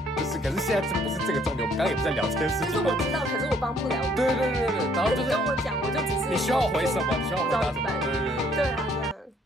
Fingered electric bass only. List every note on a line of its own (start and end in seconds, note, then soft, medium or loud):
0.00 0.15 D2 medium
0.18 0.42 D2 medium
0.44 0.67 C2 medium
0.69 0.92 D2 medium
0.95 1.19 D2 medium
1.34 1.69 D2 medium
1.71 2.19 D2 medium
2.23 2.60 D2 medium
2.63 2.98 A1 medium
3.00 3.24 D2 medium
3.40 3.75 D2 medium
3.77 4.25 D2 medium
4.28 4.65 D2 medium
4.68 5.03 G2 medium
5.06 5.30 D2 medium
5.46 5.80 D2 medium
5.83 6.31 D2 loud
6.34 6.71 D2 medium
6.74 7.09 C2 medium
7.12 7.35 D2 medium
7.52 7.86 D2 medium
7.89 8.36 D2 medium
8.40 8.76 D2 medium
8.79 9.11 D2 medium